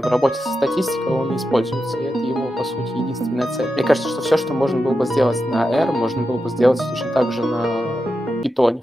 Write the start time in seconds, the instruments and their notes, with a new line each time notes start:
0.03 ambient pad A#2 F#3 D#4 F4, synth pluck D#3, grand piano D#5, synth bell D#6
0.25 grand piano C#5
0.46 synth pluck A#3, synth bell A#5
0.66 synth pluck D#4, grand piano B4, synth bell C#6
0.88 grand piano A#4
1.09 synth pluck D#3
1.30 synth pluck F#3, grand piano G#4
1.51 synth pluck A#3, grand piano A#4
1.72 synth pluck B2, ambient pad B2 F#3 F#4, grand piano B4, synth bell B5
1.93 grand piano A#4
2.15 synth pluck A#3, synth bell A#5
2.36 synth pluck B3, grand piano G#4, synth bell G#5
2.57 grand piano A#4, synth bell A#5
2.78 synth pluck B2
2.99 synth pluck F#3
3.21 synth pluck A#3
3.41 ambient pad A#2 F#3 F4, synth pluck D#3, grand piano D#5, synth bell D#6
3.63 grand piano C#5
3.83 synth pluck A#3, synth bell A#5
4.05 synth pluck D#4, grand piano B4, synth bell C#6
4.25 grand piano A#4
4.47 synth pluck D#3
4.68 synth pluck F#3, grand piano F#4
4.89 synth pluck A#3, grand piano G#4
5.10 synth pluck A#2, ambient pad F3 C#4 F4, grand piano A#4, synth bell B5
5.32 grand piano A#4
5.53 synth pluck A#3, synth bell A#5
5.74 synth pluck C#4, grand piano G#4, synth bell G#5
5.95 grand piano A#4, synth bell A#5
6.16 synth pluck A#2
6.37 synth pluck F3
6.59 synth pluck A#3
6.79 synth pluck D#3, ambient pad F#3 D#4 F4, grand piano D#5, synth bell D#6
7.01 grand piano C#5
7.22 synth pluck A#3, synth bell A#5
7.43 synth pluck D#4, grand piano B4, synth bell C#6
7.64 grand piano A#4
7.85 synth pluck D#3
8.06 synth pluck F#3, grand piano G#4
8.27 synth pluck A#3, grand piano A#4